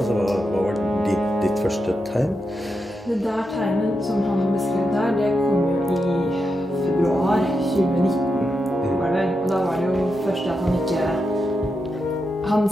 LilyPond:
<<
  \new Staff \with { instrumentName = "French horn" } { \time 3/4 \key des \major \tempo 4 = 57 f'4 aes'8 f'8 f'8 ees'8 | ees'8 f'4 aes'8 bes'4 | aes'8 ges'16 ees'16 f'4 f'8 ges'8 | aes'8. r16 bes'16 ges'16 aes'8 ges'16 bes'16 aes'8 | }
  \new Staff \with { instrumentName = "French horn" } { \time 3/4 \key des \major des''2 c''8 r8 | r4 des'2 | c'2 bes4 | aes8 ees'2~ ees'16 r16 | }
  \new Staff \with { instrumentName = "French horn" } { \clef bass \time 3/4 \key des \major aes2~ aes8 r8 | aes2 f8 ges8~ | ges4 aes4 bes4 | c'8. r16 aes4 ees4 | }
  \new Staff \with { instrumentName = "French horn" } { \clef bass \time 3/4 \key des \major aes,2 aes,8 r8 | des2. | des2. | c2~ c8. r16 | }
>>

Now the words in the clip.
Altså, hva, hva var ditt, ditt første tegn? Det der tegnet som han beskrev der, det kom jo i februar 2019, Mm. var det vel. Og da var det jo først at han ikke Han